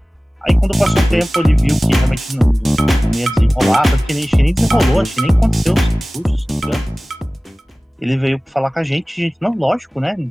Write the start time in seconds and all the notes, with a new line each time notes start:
0.49 A1, kick, cabasa
0.63 muted fingered electric bass stroke, cabasa
0.73 A1, open hi-hat
0.86 A1, closed hi-hat, cabasa, high woodblock
0.97 kick, snare, cabasa
1.10 A2, closed hi-hat, cabasa
1.21 open hi-hat
1.34 closed hi-hat, cabasa, high woodblock
1.45 A1, kick, cabasa
1.58 closed hi-hat, cabasa
1.69 open hi-hat
1.82 A1, closed hi-hat, cabasa
1.93 kick, snare, cabasa
2.07 closed hi-hat, cabasa
2.17 open hi-hat
2.30 closed hi-hat, cabasa
2.41 D2, kick, cabasa
2.54 muted fingered electric bass stroke, cabasa
2.65 D2, open hi-hat
2.78 D2, closed hi-hat, cabasa, high woodblock
2.89 kick, snare, cabasa
3.02 A1, closed hi-hat, cabasa
3.13 open hi-hat
3.26 closed hi-hat, cabasa, high woodblock
3.37 G1, kick, cabasa
3.50 muted fingered electric bass stroke, closed hi-hat, cabasa
3.61 G2, snare, open hi-hat
3.74 closed hi-hat, cabasa, high woodblock
3.85 kick, snare, cabasa
3.98 closed hi-hat, cabasa
4.09 open hi-hat
4.22 closed hi-hat, cabasa
4.33 A1, kick, cabasa
4.47 muted fingered electric bass stroke, cabasa
4.57 A1, open hi-hat
4.70 A1, closed hi-hat, cabasa, high woodblock
4.81 kick, snare, cabasa
4.95 A2, closed hi-hat, cabasa
5.05 open hi-hat
5.18 closed hi-hat, cabasa, high woodblock
5.29 A1, kick, cabasa
5.42 closed hi-hat, cabasa
5.53 open hi-hat
5.66 A1, closed hi-hat, cabasa
5.77 kick, snare, cabasa
5.90 closed hi-hat, cabasa
6.01 open hi-hat
6.14 closed hi-hat, cabasa
6.25 D2, kick, cabasa
6.39 muted fingered electric bass stroke, cabasa
6.49 D2, open hi-hat
6.63 D2, closed hi-hat, cabasa, high woodblock
6.73 kick, snare, cabasa
6.87 A1, closed hi-hat, cabasa
6.97 open hi-hat
7.11 closed hi-hat, cabasa, high woodblock
7.21 G1, kick, cabasa
7.35 muted fingered electric bass stroke, closed hi-hat, cabasa
7.45 G2, snare, open hi-hat
7.59 closed hi-hat, cabasa, high woodblock
7.69 kick, snare, cabasa
7.83 closed hi-hat, cabasa
7.93 open hi-hat
8.07 closed hi-hat, cabasa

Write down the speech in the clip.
Aí quando passou um tempo, ele viu que realmente não, não, não ia desenrolar, tanto que nem, nem desenrolou, acho que nem aconteceu os concursos, se não me engano. Ele veio falar com a gente, gente, não, lógico, né?